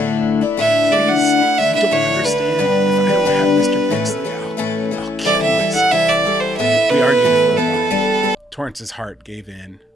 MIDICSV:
0, 0, Header, 1, 3, 480
1, 0, Start_track
1, 0, Tempo, 664452
1, 1862, Time_signature, 4, 2, 24, 8
1, 6031, End_track
2, 0, Start_track
2, 0, Title_t, "Fiddle"
2, 0, Program_c, 0, 110
2, 431, Note_on_c, 0, 76, 95
2, 665, Note_on_c, 0, 74, 85
2, 676, Note_off_c, 0, 76, 0
2, 783, Note_on_c, 0, 78, 96
2, 794, Note_off_c, 0, 74, 0
2, 1142, Note_on_c, 0, 76, 101
2, 1153, Note_off_c, 0, 78, 0
2, 1258, Note_off_c, 0, 76, 0
2, 1263, Note_on_c, 0, 76, 85
2, 1393, Note_on_c, 0, 73, 90
2, 1404, Note_off_c, 0, 76, 0
2, 1624, Note_on_c, 0, 71, 86
2, 1635, Note_off_c, 0, 73, 0
2, 3545, Note_off_c, 0, 71, 0
2, 3796, Note_on_c, 0, 74, 87
2, 3902, Note_off_c, 0, 74, 0
2, 3917, Note_on_c, 0, 76, 89
2, 4134, Note_off_c, 0, 76, 0
2, 4150, Note_on_c, 0, 78, 95
2, 4273, Note_on_c, 0, 76, 103
2, 4283, Note_off_c, 0, 78, 0
2, 4398, Note_on_c, 0, 74, 89
2, 4409, Note_off_c, 0, 76, 0
2, 4628, Note_on_c, 0, 72, 78
2, 4639, Note_off_c, 0, 74, 0
2, 4742, Note_off_c, 0, 72, 0
2, 4747, Note_on_c, 0, 76, 96
2, 4985, Note_on_c, 0, 71, 103
2, 4996, Note_off_c, 0, 76, 0
2, 5468, Note_on_c, 0, 69, 85
2, 5479, Note_off_c, 0, 71, 0
2, 6031, Note_off_c, 0, 69, 0
2, 6031, End_track
3, 0, Start_track
3, 0, Title_t, "Twelve-string acoustic guitar"
3, 0, Program_c, 1, 25
3, 0, Note_on_c, 1, 45, 80
3, 0, Note_on_c, 1, 50, 91
3, 0, Note_on_c, 1, 57, 92
3, 0, Note_on_c, 1, 62, 94
3, 0, Note_on_c, 1, 64, 86
3, 289, Note_off_c, 1, 64, 0
3, 297, Note_off_c, 1, 62, 0
3, 297, Note_on_c, 1, 64, 55
3, 302, Note_off_c, 1, 45, 0
3, 303, Note_off_c, 1, 50, 0
3, 305, Note_off_c, 1, 57, 0
3, 306, Note_on_c, 1, 62, 51
3, 314, Note_on_c, 1, 57, 39
3, 414, Note_off_c, 1, 57, 0
3, 414, Note_on_c, 1, 50, 69
3, 415, Note_off_c, 1, 62, 0
3, 415, Note_on_c, 1, 45, 80
3, 419, Note_off_c, 1, 64, 0
3, 422, Note_on_c, 1, 57, 74
3, 424, Note_on_c, 1, 62, 81
3, 426, Note_on_c, 1, 64, 84
3, 647, Note_off_c, 1, 50, 0
3, 654, Note_off_c, 1, 57, 0
3, 656, Note_on_c, 1, 50, 59
3, 658, Note_off_c, 1, 45, 0
3, 661, Note_off_c, 1, 62, 0
3, 663, Note_on_c, 1, 57, 59
3, 664, Note_off_c, 1, 64, 0
3, 670, Note_on_c, 1, 62, 60
3, 676, Note_on_c, 1, 64, 64
3, 1008, Note_off_c, 1, 64, 0
3, 1016, Note_on_c, 1, 64, 53
3, 1019, Note_off_c, 1, 50, 0
3, 1019, Note_off_c, 1, 62, 0
3, 1022, Note_off_c, 1, 57, 0
3, 1028, Note_on_c, 1, 62, 45
3, 1035, Note_on_c, 1, 57, 43
3, 1139, Note_off_c, 1, 64, 0
3, 1142, Note_on_c, 1, 50, 56
3, 1143, Note_off_c, 1, 57, 0
3, 1145, Note_off_c, 1, 62, 0
3, 1152, Note_on_c, 1, 57, 58
3, 1156, Note_on_c, 1, 62, 66
3, 1160, Note_on_c, 1, 64, 64
3, 1250, Note_off_c, 1, 64, 0
3, 1257, Note_off_c, 1, 62, 0
3, 1258, Note_on_c, 1, 64, 45
3, 1262, Note_off_c, 1, 50, 0
3, 1262, Note_off_c, 1, 57, 0
3, 1265, Note_on_c, 1, 62, 39
3, 1270, Note_on_c, 1, 57, 35
3, 1378, Note_off_c, 1, 62, 0
3, 1380, Note_off_c, 1, 57, 0
3, 1380, Note_off_c, 1, 64, 0
3, 1381, Note_on_c, 1, 45, 73
3, 1382, Note_on_c, 1, 50, 74
3, 1387, Note_on_c, 1, 62, 75
3, 1389, Note_on_c, 1, 57, 76
3, 1392, Note_on_c, 1, 64, 72
3, 1616, Note_off_c, 1, 50, 0
3, 1622, Note_off_c, 1, 45, 0
3, 1623, Note_off_c, 1, 57, 0
3, 1624, Note_on_c, 1, 50, 60
3, 1625, Note_off_c, 1, 62, 0
3, 1627, Note_off_c, 1, 64, 0
3, 1631, Note_on_c, 1, 57, 63
3, 1638, Note_on_c, 1, 62, 65
3, 1638, Note_on_c, 1, 64, 65
3, 1861, Note_off_c, 1, 50, 0
3, 1867, Note_off_c, 1, 57, 0
3, 1868, Note_on_c, 1, 43, 79
3, 1870, Note_off_c, 1, 62, 0
3, 1870, Note_on_c, 1, 50, 69
3, 1871, Note_off_c, 1, 64, 0
3, 1872, Note_on_c, 1, 55, 76
3, 1875, Note_on_c, 1, 59, 84
3, 1878, Note_on_c, 1, 62, 69
3, 1880, Note_on_c, 1, 67, 85
3, 2224, Note_off_c, 1, 67, 0
3, 2226, Note_off_c, 1, 43, 0
3, 2226, Note_off_c, 1, 50, 0
3, 2227, Note_off_c, 1, 55, 0
3, 2229, Note_off_c, 1, 59, 0
3, 2230, Note_off_c, 1, 62, 0
3, 2233, Note_on_c, 1, 67, 59
3, 2240, Note_on_c, 1, 62, 54
3, 2243, Note_on_c, 1, 59, 45
3, 2251, Note_on_c, 1, 55, 45
3, 2348, Note_off_c, 1, 55, 0
3, 2348, Note_off_c, 1, 67, 0
3, 2348, Note_on_c, 1, 43, 76
3, 2350, Note_off_c, 1, 59, 0
3, 2351, Note_off_c, 1, 62, 0
3, 2353, Note_on_c, 1, 50, 85
3, 2356, Note_on_c, 1, 55, 79
3, 2359, Note_on_c, 1, 59, 86
3, 2361, Note_on_c, 1, 62, 87
3, 2361, Note_on_c, 1, 67, 94
3, 2574, Note_off_c, 1, 55, 0
3, 2583, Note_on_c, 1, 55, 64
3, 2586, Note_off_c, 1, 43, 0
3, 2586, Note_off_c, 1, 59, 0
3, 2588, Note_off_c, 1, 50, 0
3, 2592, Note_off_c, 1, 62, 0
3, 2592, Note_off_c, 1, 67, 0
3, 2595, Note_on_c, 1, 59, 62
3, 2600, Note_on_c, 1, 62, 66
3, 2605, Note_on_c, 1, 67, 68
3, 2820, Note_on_c, 1, 45, 75
3, 2823, Note_off_c, 1, 55, 0
3, 2823, Note_off_c, 1, 59, 0
3, 2826, Note_on_c, 1, 57, 80
3, 2827, Note_on_c, 1, 52, 70
3, 2828, Note_off_c, 1, 62, 0
3, 2831, Note_on_c, 1, 61, 80
3, 2832, Note_off_c, 1, 67, 0
3, 2835, Note_on_c, 1, 69, 85
3, 2940, Note_off_c, 1, 69, 0
3, 2942, Note_off_c, 1, 45, 0
3, 2945, Note_off_c, 1, 52, 0
3, 2945, Note_off_c, 1, 57, 0
3, 2947, Note_off_c, 1, 61, 0
3, 2949, Note_on_c, 1, 69, 50
3, 2956, Note_on_c, 1, 61, 48
3, 2964, Note_on_c, 1, 57, 45
3, 3064, Note_off_c, 1, 57, 0
3, 3066, Note_off_c, 1, 69, 0
3, 3066, Note_on_c, 1, 52, 66
3, 3067, Note_off_c, 1, 61, 0
3, 3073, Note_on_c, 1, 57, 64
3, 3076, Note_on_c, 1, 61, 65
3, 3082, Note_on_c, 1, 69, 71
3, 3300, Note_off_c, 1, 52, 0
3, 3301, Note_on_c, 1, 45, 72
3, 3304, Note_off_c, 1, 57, 0
3, 3306, Note_off_c, 1, 61, 0
3, 3309, Note_off_c, 1, 69, 0
3, 3309, Note_on_c, 1, 52, 80
3, 3313, Note_on_c, 1, 57, 77
3, 3315, Note_on_c, 1, 61, 87
3, 3318, Note_on_c, 1, 69, 96
3, 3539, Note_off_c, 1, 52, 0
3, 3542, Note_off_c, 1, 45, 0
3, 3548, Note_off_c, 1, 57, 0
3, 3548, Note_on_c, 1, 52, 64
3, 3549, Note_off_c, 1, 61, 0
3, 3551, Note_off_c, 1, 69, 0
3, 3556, Note_on_c, 1, 57, 62
3, 3561, Note_on_c, 1, 61, 62
3, 3565, Note_on_c, 1, 69, 70
3, 3786, Note_off_c, 1, 52, 0
3, 3790, Note_off_c, 1, 57, 0
3, 3792, Note_off_c, 1, 61, 0
3, 3793, Note_on_c, 1, 48, 73
3, 3794, Note_off_c, 1, 69, 0
3, 3794, Note_on_c, 1, 52, 79
3, 3797, Note_on_c, 1, 55, 80
3, 3801, Note_on_c, 1, 64, 81
3, 3803, Note_on_c, 1, 69, 77
3, 4024, Note_off_c, 1, 52, 0
3, 4028, Note_off_c, 1, 48, 0
3, 4030, Note_off_c, 1, 55, 0
3, 4032, Note_on_c, 1, 52, 58
3, 4033, Note_off_c, 1, 64, 0
3, 4034, Note_off_c, 1, 69, 0
3, 4041, Note_on_c, 1, 55, 60
3, 4043, Note_on_c, 1, 64, 57
3, 4048, Note_on_c, 1, 69, 68
3, 4144, Note_off_c, 1, 69, 0
3, 4148, Note_off_c, 1, 52, 0
3, 4149, Note_off_c, 1, 64, 0
3, 4152, Note_off_c, 1, 55, 0
3, 4153, Note_on_c, 1, 69, 51
3, 4158, Note_on_c, 1, 64, 47
3, 4167, Note_on_c, 1, 55, 42
3, 4268, Note_off_c, 1, 69, 0
3, 4271, Note_off_c, 1, 55, 0
3, 4271, Note_off_c, 1, 64, 0
3, 4272, Note_on_c, 1, 48, 70
3, 4276, Note_on_c, 1, 52, 75
3, 4279, Note_on_c, 1, 55, 73
3, 4280, Note_on_c, 1, 64, 77
3, 4284, Note_on_c, 1, 69, 81
3, 4506, Note_off_c, 1, 52, 0
3, 4508, Note_off_c, 1, 48, 0
3, 4512, Note_off_c, 1, 55, 0
3, 4512, Note_off_c, 1, 64, 0
3, 4514, Note_off_c, 1, 69, 0
3, 4515, Note_on_c, 1, 52, 59
3, 4522, Note_on_c, 1, 55, 59
3, 4527, Note_on_c, 1, 64, 63
3, 4530, Note_on_c, 1, 69, 59
3, 4749, Note_off_c, 1, 52, 0
3, 4753, Note_off_c, 1, 55, 0
3, 4755, Note_off_c, 1, 64, 0
3, 4757, Note_off_c, 1, 69, 0
3, 4758, Note_on_c, 1, 45, 71
3, 4759, Note_on_c, 1, 52, 67
3, 4764, Note_on_c, 1, 59, 73
3, 4766, Note_on_c, 1, 69, 74
3, 4767, Note_on_c, 1, 64, 68
3, 4863, Note_off_c, 1, 69, 0
3, 4871, Note_off_c, 1, 45, 0
3, 4871, Note_off_c, 1, 52, 0
3, 4872, Note_off_c, 1, 64, 0
3, 4872, Note_on_c, 1, 69, 51
3, 4874, Note_off_c, 1, 59, 0
3, 4881, Note_on_c, 1, 64, 45
3, 4889, Note_on_c, 1, 59, 43
3, 4986, Note_off_c, 1, 59, 0
3, 4988, Note_off_c, 1, 69, 0
3, 4988, Note_on_c, 1, 52, 53
3, 4992, Note_off_c, 1, 64, 0
3, 4994, Note_on_c, 1, 59, 62
3, 5001, Note_on_c, 1, 64, 56
3, 5008, Note_on_c, 1, 69, 60
3, 5103, Note_off_c, 1, 69, 0
3, 5106, Note_off_c, 1, 52, 0
3, 5109, Note_off_c, 1, 59, 0
3, 5112, Note_off_c, 1, 64, 0
3, 5112, Note_on_c, 1, 69, 56
3, 5123, Note_on_c, 1, 64, 46
3, 5129, Note_on_c, 1, 59, 41
3, 5228, Note_off_c, 1, 59, 0
3, 5228, Note_off_c, 1, 69, 0
3, 5229, Note_on_c, 1, 45, 72
3, 5230, Note_off_c, 1, 64, 0
3, 5236, Note_on_c, 1, 52, 75
3, 5236, Note_on_c, 1, 59, 74
3, 5239, Note_on_c, 1, 64, 72
3, 5245, Note_on_c, 1, 69, 79
3, 5461, Note_off_c, 1, 52, 0
3, 5466, Note_off_c, 1, 45, 0
3, 5466, Note_off_c, 1, 59, 0
3, 5470, Note_on_c, 1, 52, 56
3, 5471, Note_off_c, 1, 64, 0
3, 5474, Note_off_c, 1, 69, 0
3, 5475, Note_on_c, 1, 59, 65
3, 5481, Note_on_c, 1, 64, 67
3, 5484, Note_on_c, 1, 69, 64
3, 5582, Note_off_c, 1, 69, 0
3, 5586, Note_off_c, 1, 52, 0
3, 5589, Note_off_c, 1, 59, 0
3, 5591, Note_on_c, 1, 69, 50
3, 5592, Note_off_c, 1, 64, 0
3, 5600, Note_on_c, 1, 64, 44
3, 5608, Note_on_c, 1, 59, 42
3, 5701, Note_off_c, 1, 59, 0
3, 5707, Note_off_c, 1, 69, 0
3, 5710, Note_on_c, 1, 59, 70
3, 5711, Note_off_c, 1, 64, 0
3, 5712, Note_on_c, 1, 55, 82
3, 5717, Note_on_c, 1, 62, 84
3, 5717, Note_on_c, 1, 69, 79
3, 5935, Note_off_c, 1, 55, 0
3, 5940, Note_off_c, 1, 59, 0
3, 5944, Note_off_c, 1, 62, 0
3, 5944, Note_on_c, 1, 55, 57
3, 5948, Note_on_c, 1, 59, 65
3, 5950, Note_off_c, 1, 69, 0
3, 5953, Note_on_c, 1, 62, 63
3, 5960, Note_on_c, 1, 69, 69
3, 6031, Note_off_c, 1, 55, 0
3, 6031, Note_off_c, 1, 59, 0
3, 6031, Note_off_c, 1, 62, 0
3, 6031, Note_off_c, 1, 69, 0
3, 6031, End_track
0, 0, End_of_file